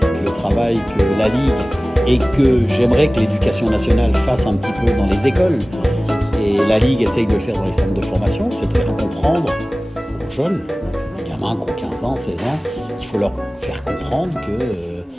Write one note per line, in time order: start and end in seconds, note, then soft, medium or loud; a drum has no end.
0.02 0.30 E2 loud
0.02 0.25 E4 medium
0.02 0.27 C#5 medium
0.02 kick loud
0.02 closed hi-hat medium
0.02 cowbell loud
0.12 0.21 G#3 medium
0.12 0.21 B3 medium
0.12 0.21 F#4 medium
0.25 0.40 G#3 medium
0.25 0.41 B3 medium
0.25 1.20 D4 medium
0.25 0.41 E4 medium
0.25 1.20 B4 medium
0.25 cross-stick medium
0.25 closed hi-hat medium
0.39 0.57 E3 medium
0.39 closed hi-hat medium
0.50 0.65 G#3 medium
0.50 0.65 B3 medium
0.50 0.65 C#4 medium
0.50 kick medium
0.50 closed hi-hat medium
0.50 cowbell medium
0.63 0.82 B1 medium
0.74 0.96 G#3 medium
0.74 0.97 B3 medium
0.74 0.97 E4 medium
0.74 0.89 G#4 medium
0.74 closed hi-hat medium
0.87 1.15 E2 medium
0.87 1.02 A4 medium
0.87 closed hi-hat medium
0.99 1.26 G#4 loud
0.99 kick loud
0.99 closed hi-hat medium
0.99 cowbell loud
1.10 1.18 G#3 medium
1.10 1.18 B3 medium
1.10 1.19 E4 loud
1.21 1.61 B1 medium
1.21 1.37 G#3 medium
1.21 1.37 B3 medium
1.21 1.38 E4 loud
1.21 1.37 B4 medium
1.21 cross-stick medium
1.21 closed hi-hat medium
1.36 1.50 A4 medium
1.36 closed hi-hat medium
1.46 1.69 G#3 medium
1.46 1.69 B3 medium
1.46 1.69 E4 loud
1.46 1.74 G#4 medium
1.46 kick medium
1.46 closed hi-hat medium
1.46 cowbell medium
1.60 cross-stick medium
1.71 1.91 E2 medium
1.71 2.09 G4 medium
1.71 cross-stick medium
1.71 closed hi-hat medium
1.83 1.95 G#3 medium
1.83 1.96 B3 medium
1.83 1.96 E4 medium
1.83 closed hi-hat medium
1.96 2.24 C2 loud
1.96 kick loud
1.96 closed hi-hat medium
1.96 cowbell loud
2.07 2.15 G3 medium
2.07 2.15 C4 medium
2.07 2.15 E4 medium
2.19 2.34 G3 medium
2.19 2.34 C4 medium
2.19 2.35 E4 medium
2.19 2.66 G4 medium
2.19 2.66 E5 medium
2.19 cross-stick medium
2.19 closed hi-hat medium
2.32 2.51 C3 medium
2.32 closed hi-hat medium
2.43 2.58 G3 medium
2.43 2.59 C4 medium
2.43 2.59 F#4 medium
2.43 kick medium
2.43 closed hi-hat medium
2.43 cowbell medium
2.57 2.76 G2 medium
2.68 2.90 G3 medium
2.68 2.91 C4 medium
2.68 2.91 E4 medium
2.68 2.77 F#4 medium
2.68 2.77 D5 medium
2.68 closed hi-hat medium
2.81 3.09 C2 loud
2.81 closed hi-hat medium
2.86 2.93 D5 medium
2.93 3.00 D5 medium
2.93 kick loud
2.93 closed hi-hat medium
2.93 cowbell loud
3.01 3.07 D5 medium
3.05 3.12 G3 medium
3.05 3.13 C4 medium
3.05 3.13 E4 medium
3.05 3.14 D5 medium
3.16 3.54 G2 medium
3.16 3.31 G3 medium
3.16 3.32 C4 medium
3.16 3.32 E4 medium
3.16 3.21 D5 medium
3.16 cross-stick medium
3.16 closed hi-hat medium
3.22 3.30 D5 medium
3.29 3.37 D5 medium
3.29 closed hi-hat medium
3.38 3.63 G3 medium
3.38 3.64 C4 medium
3.38 3.44 D5 medium
3.38 kick medium
3.38 closed hi-hat medium
3.38 cowbell medium
3.43 3.64 E4 medium
3.43 3.52 D5 medium
3.53 3.60 D5 medium
3.66 3.84 C2 medium
3.66 4.12 E4 medium
3.66 4.16 C5 medium
3.66 closed hi-hat medium
3.77 3.92 G3 medium
3.77 3.92 C4 medium
3.77 3.93 E4 medium
3.77 closed hi-hat medium
3.90 4.18 C2 loud
3.90 kick loud
3.90 closed hi-hat medium
3.90 cowbell medium
4.02 4.09 G3 medium
4.02 4.10 C4 medium
4.02 4.10 E4 medium
4.14 4.29 G3 medium
4.14 4.29 C4 medium
4.14 4.29 E4 medium
4.14 4.60 G4 medium
4.14 4.64 E5 loud
4.14 cross-stick medium
4.14 closed hi-hat medium
4.27 4.45 C3 loud
4.27 closed hi-hat medium
4.38 4.53 G3 medium
4.38 4.54 C4 medium
4.38 4.54 F#4 medium
4.38 kick medium
4.38 closed hi-hat medium
4.38 cowbell medium
4.51 4.70 G2 medium
4.63 4.85 G3 medium
4.63 4.85 C4 medium
4.63 4.85 E4 medium
4.63 4.70 B4 medium
4.63 4.69 G5 loud
4.63 closed hi-hat medium
4.70 4.77 G5 medium
4.75 5.03 C2 medium
4.75 4.84 G5 medium
4.75 closed hi-hat medium
4.86 4.91 G5 medium
4.86 kick loud
4.86 closed hi-hat medium
4.86 cowbell loud
4.93 5.00 G5 medium
4.99 5.06 G3 medium
4.99 5.07 C4 medium
4.99 5.07 E4 medium
4.99 5.08 G5 medium
5.09 5.49 G2 loud
5.09 5.26 G3 medium
5.09 5.26 C4 medium
5.09 5.26 E4 medium
5.09 5.15 G5 medium
5.09 cross-stick medium
5.09 closed hi-hat medium
5.16 5.23 G5 medium
5.24 5.30 G5 medium
5.24 closed hi-hat medium
5.35 5.57 G3 medium
5.35 5.57 C4 medium
5.35 5.58 E4 medium
5.35 kick medium
5.35 closed hi-hat medium
5.35 cowbell medium
5.60 5.79 A#1 medium
5.60 closed hi-hat medium
5.72 5.84 G3 medium
5.72 5.84 C4 medium
5.72 5.85 E4 loud
5.72 closed hi-hat medium
5.84 6.12 A1 loud
5.84 kick loud
5.84 closed hi-hat medium
5.84 cowbell medium
5.96 6.03 A3 medium
5.96 6.04 C#4 medium
5.96 6.04 E4 medium
6.08 6.23 A3 medium
6.08 6.23 C#4 medium
6.08 6.23 E4 medium
6.08 6.54 G#4 medium
6.08 6.54 E5 loud
6.08 cross-stick medium
6.08 closed hi-hat medium
6.21 6.39 A2 loud
6.21 closed hi-hat medium
6.32 6.47 A3 medium
6.32 6.47 C#4 medium
6.32 6.48 E4 medium
6.32 kick medium
6.32 closed hi-hat medium
6.32 cowbell medium
6.45 6.64 E2 medium
6.57 6.78 A3 medium
6.57 6.79 C#4 medium
6.57 6.79 E4 medium
6.57 7.03 E4 medium
6.57 7.03 C#5 loud
6.57 closed hi-hat medium
6.69 6.97 A1 medium
6.69 closed hi-hat medium
6.82 kick loud
6.82 closed hi-hat medium
6.82 cowbell loud
6.93 7.00 A3 medium
6.93 7.00 C#4 medium
6.93 7.01 E4 medium
7.04 7.43 E2 loud
7.04 7.19 A3 medium
7.04 7.20 C#4 medium
7.04 7.51 D4 medium
7.04 7.20 E4 medium
7.04 7.55 B4 loud
7.04 cross-stick medium
7.04 closed hi-hat medium
7.18 closed hi-hat medium
7.28 7.50 A3 medium
7.28 7.51 C#4 medium
7.28 7.51 F#4 medium
7.28 kick medium
7.28 closed hi-hat medium
7.28 cowbell medium
7.54 7.73 A1 medium
7.54 9.20 C#4 medium
7.54 9.20 A4 medium
7.54 closed hi-hat medium
7.64 7.80 A3 medium
7.64 7.80 C#4 medium
7.64 7.80 E4 medium
7.64 closed hi-hat medium
7.78 8.06 A1 loud
7.78 kick loud
7.78 closed hi-hat medium
7.78 cowbell loud
7.89 7.97 A3 medium
7.89 7.97 C#4 medium
7.89 7.98 E4 medium
8.01 8.16 A3 medium
8.01 8.17 C#4 medium
8.01 8.17 E4 medium
8.01 cross-stick medium
8.01 closed hi-hat medium
8.15 8.33 A2 loud
8.15 closed hi-hat medium
8.25 8.40 A3 medium
8.25 8.41 C#4 medium
8.25 8.41 E4 loud
8.25 kick loud
8.25 closed hi-hat medium
8.25 cowbell medium
8.39 8.57 E2 medium
8.49 8.72 A3 medium
8.49 8.72 C#4 medium
8.49 8.73 E4 loud
8.49 closed hi-hat medium
8.63 8.91 A1 medium
8.63 closed hi-hat medium
8.75 kick loud
8.75 closed hi-hat medium
8.75 cowbell loud
8.86 8.94 A3 medium
8.86 8.94 C#4 medium
8.86 8.95 E4 loud
8.98 9.36 E2 medium
8.98 9.13 A3 medium
8.98 9.13 C#4 medium
8.98 9.14 E4 loud
8.98 cross-stick medium
8.98 closed hi-hat medium
9.11 closed hi-hat medium
9.23 9.45 A3 medium
9.23 9.45 C#4 medium
9.23 9.46 E4 loud
9.23 9.48 A4 medium
9.23 kick medium
9.23 closed hi-hat medium
9.23 cowbell medium
9.35 cross-stick medium
9.47 9.67 A1 medium
9.47 9.98 C#5 loud
9.47 cross-stick medium
9.47 closed hi-hat medium
9.59 9.71 A3 medium
9.59 9.72 C#4 medium
9.59 9.72 E4 medium
9.59 closed hi-hat medium
9.72 10.00 A1 medium
9.72 cowbell medium
9.95 10.03 A3 medium
9.95 10.03 C#4 medium
9.95 10.04 E4 medium
9.95 10.44 E5 medium
9.95 cowbell medium
10.07 10.27 A1 medium
10.07 10.15 A3 medium
10.07 10.15 C#4 medium
10.07 10.16 E4 medium
10.20 10.35 A3 medium
10.20 10.35 C#4 medium
10.20 10.36 E4 medium
10.20 cowbell medium
10.33 10.70 E2 medium
10.44 10.66 A3 medium
10.44 10.67 C#4 medium
10.44 10.67 E4 medium
10.44 10.70 E5 medium
10.69 10.95 D5 medium
10.69 cowbell medium
10.80 11.01 F#1 medium
10.80 10.88 A3 medium
10.80 10.89 C#4 medium
10.80 10.89 E4 medium
10.93 11.08 A3 medium
10.93 11.08 C#4 medium
10.93 11.09 E4 medium
10.93 11.44 C#5 medium
10.93 cowbell medium
11.06 11.25 A2 medium
11.16 11.32 A3 medium
11.16 11.32 C#4 medium
11.16 11.33 E4 medium
11.16 cowbell medium
11.31 11.59 A1 medium
11.41 11.66 A3 medium
11.41 11.67 C#4 medium
11.41 11.67 F#4 medium
11.41 11.68 B4 medium
11.67 11.95 B1 medium
11.67 11.79 A4 medium
11.67 cowbell medium
11.90 11.98 B3 medium
11.90 11.98 D4 medium
11.90 11.99 F#4 medium
11.90 11.99 A4 medium
11.90 cowbell medium
12.00 12.10 B3 medium
12.00 12.11 D4 medium
12.00 12.11 F#4 medium
12.00 12.07 A4 soft
12.04 12.23 B1 medium
12.04 12.13 A4 soft
12.14 12.30 B3 medium
12.14 12.30 D4 medium
12.14 12.31 F#4 medium
12.14 12.21 A4 soft
12.14 cowbell medium
12.23 12.29 A4 soft
12.28 12.66 F#2 medium
12.28 12.36 A4 soft
12.37 12.62 B3 medium
12.37 12.62 D4 medium
12.37 12.62 F#4 medium
12.37 12.44 A4 soft
12.45 12.52 A4 soft
12.53 12.59 A4 soft
12.65 cowbell medium
12.76 12.96 A1 medium
12.76 12.84 B3 medium
12.76 12.84 D4 medium
12.76 12.85 F#4 medium
12.88 13.03 B3 medium
12.88 13.04 D4 medium
12.88 13.04 F#4 medium
12.88 cowbell medium
13.01 13.20 B2 medium
13.12 13.27 B3 medium
13.12 13.28 D4 medium
13.12 13.28 F#4 medium
13.12 13.39 A4 medium
13.12 cowbell medium
13.26 13.54 B1 medium
13.37 13.62 B3 medium
13.37 13.62 D4 medium
13.37 13.63 F#4 medium
13.37 13.88 C#5 medium
13.63 13.91 C#2 medium
13.63 cowbell medium
13.86 13.94 A3 medium
13.86 13.94 C#4 medium
13.86 13.95 F#4 medium
13.86 14.35 E5 medium
13.86 cowbell medium
13.98 14.18 C#2 medium
13.98 14.06 A3 medium
13.98 14.06 C#4 medium
13.98 14.07 F#4 medium
14.10 14.25 A3 medium
14.10 14.26 C#4 medium
14.10 14.26 F#4 medium
14.10 cowbell medium
14.24 14.61 C#2 medium
14.34 14.57 A3 medium
14.34 14.57 C#4 medium
14.34 14.58 F#4 medium
14.34 14.74 E5 medium
14.60 cowbell medium